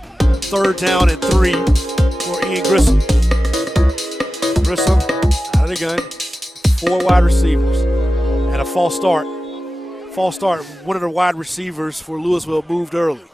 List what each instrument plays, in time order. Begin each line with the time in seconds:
0.20 fm bass A#1, tine electric piano C#4 G#4 A#4 C5, analog synth pad C#4 F4 G#4 C5, ambient pad A#4, kick, closed hi-hat, tambourine
0.34 tambourine
0.42 open hi-hat, tambourine
0.56 closed hi-hat, tambourine
0.60 ambient pad D#5
0.64 cross-stick, tambourine
0.78 ambient pad G#5, closed hi-hat, tambourine
0.87 tine electric piano C#4 G#4 A#4 C5, ambient pad C6, cross-stick, open hi-hat, tambourine
1.00 fm bass A#1, kick, closed hi-hat, tambourine
1.09 closed hi-hat, tambourine
1.22 tine electric piano C#4 G#4 A#4 C5, open hi-hat, tambourine
1.31 fm bass A#1, kick, open hi-hat, tambourine
1.45 closed hi-hat, tambourine
1.53 tine electric piano C#4 G#4 A#4 C5, cross-stick, tambourine
1.67 fm bass A#1, kick, closed hi-hat, tambourine
1.76 open hi-hat, tambourine
1.89 closed hi-hat, tambourine
1.98 tine electric piano C#4 G#4 A#4 C5, kick, closed hi-hat, tambourine
2.11 tambourine
2.20 cross-stick, open hi-hat, tambourine
2.34 closed hi-hat, tambourine
2.42 cross-stick, tambourine
2.56 closed hi-hat, tambourine
2.65 tine electric piano C#4 G#4 A#4 C5, open hi-hat, tambourine
2.78 fm bass A#1, closed hi-hat, tambourine
2.87 fm bass G#1, closed hi-hat, tambourine
3.00 tambourine
3.09 fm bass A#1, tine electric piano C#4 G#4 A#4 C5, kick, open hi-hat, tambourine
3.22 closed hi-hat, tambourine
3.31 cross-stick, tambourine
3.45 cross-stick, closed hi-hat, tambourine
3.53 tine electric piano E4 B4 C#5 D#5, analog synth pad E4 B4 D#5, ambient pad G#4, open hi-hat, tambourine
3.67 cross-stick, closed hi-hat, tambourine
3.76 fm bass C#2, tine electric piano E4 B4 C#5 D#5, kick, closed hi-hat, tambourine
3.89 tambourine
3.97 ambient pad C#5, open hi-hat, tambourine
4.11 closed hi-hat, tambourine
4.20 cross-stick, tambourine
4.34 closed hi-hat, tambourine
4.42 tine electric piano E4 B4 C#5 D#5, ambient pad F#5 B5, cross-stick, open hi-hat, tambourine
4.56 fm bass C#2, kick, closed hi-hat, tambourine
4.65 closed hi-hat, tambourine
4.78 tine electric piano E4 B4 C#5 D#5, vibraphone F#5, open hi-hat, tambourine
4.87 fm bass C#2, vibraphone F#5, kick, open hi-hat, tambourine
5.00 closed hi-hat, tambourine
5.09 tine electric piano E4 B4 C#5 D#5, vibraphone G#5, cross-stick, tambourine
5.22 fm bass C#2, kick, closed hi-hat, tambourine
5.31 vibraphone G#5, open hi-hat, tambourine
5.45 vibraphone G#5, closed hi-hat, tambourine
5.53 kick, closed hi-hat, tambourine
5.67 tambourine
5.76 cross-stick, open hi-hat, tambourine
5.89 closed hi-hat, tambourine
5.98 cross-stick, tambourine
6.11 closed hi-hat, tambourine
6.20 open hi-hat, tambourine
6.33 closed hi-hat, tambourine
6.42 closed hi-hat, tambourine
6.56 tambourine
6.64 kick, open hi-hat, tambourine
6.78 open hi-hat, tambourine
6.87 cross-stick, tambourine
7.00 cross-stick, closed hi-hat, tambourine
7.09 fm bass A#1, analog synth pad C#4 F4 G#4 C5, tine electric piano C#4 G#4 A#4 C5, ambient pad A#4, kick
7.17 ambient pad D#5
7.46 ambient pad G#5
7.52 ambient pad C6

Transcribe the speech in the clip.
Third down and three for Ian Grissom. Grissom out of the gun, four wide receivers, and a false start. False start. One of the wide receivers for Lewisville moved early.